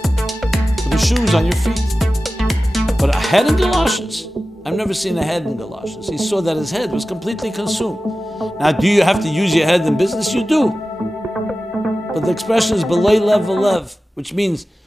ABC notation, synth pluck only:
X:1
M:4/4
L:1/16
Q:"Swing 16ths" 1/4=122
K:Am
V:1 name="Synth pluck"
z A, z2 A, z2 A, z2 A, z2 A, z2 | A, z2 A, z2 A, z2 A, z2 A, A, E, A, | A, z2 A, z2 A, z2 A, z2 A, z2 A, | z2 A, z2 A, z2 A, z2 A, z2 A, z |
z A, z2 A, z2 A, z2 A, z2 A, z2 | A, z2 A, z2 A, z2 A, z2 A, z2 A, | A, z C A, z2 A, z C A, z2 A, z C A, |]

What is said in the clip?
For the shoes on your feet. But a head in galoshes, I've never seen a head in galoshes. He saw that his head was completely consumed. Now, do you have to use your head in business? You do. But the expression is belay lev lev, which means